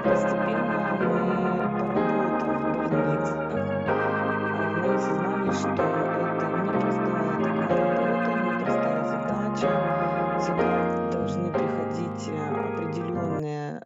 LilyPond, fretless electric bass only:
\new Staff \with { instrumentName = "Fretless electric bass" } { \clef bass \time 6/8 \key aes \major \tempo 4. = 63 des,4. d,4 des,8 | ees,4. ees,4 g,,8 | aes,,4. c,4 g,,8 | a,,4. c,4 a,,8 |
bes,,4. des,4 des,8 | ees,4. f,4 g,,8 | aes,,2~ aes,,8 g,,8 | }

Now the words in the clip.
постепенно мы, поработав в больницах, мы осознали, что это непростая такая работа, непростая задача, Сюда должны приходить э, определенные